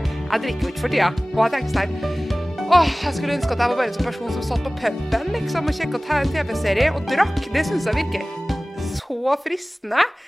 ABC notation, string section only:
X:1
M:4/4
L:1/8
Q:1/4=107
K:Em
V:1 name="String section"
[Dd]4 [Ff]4 | [Aa]4- [Aa] [Gg]3 | [Ff]4- [Ff] [Aa]3 | [Bb]8 |]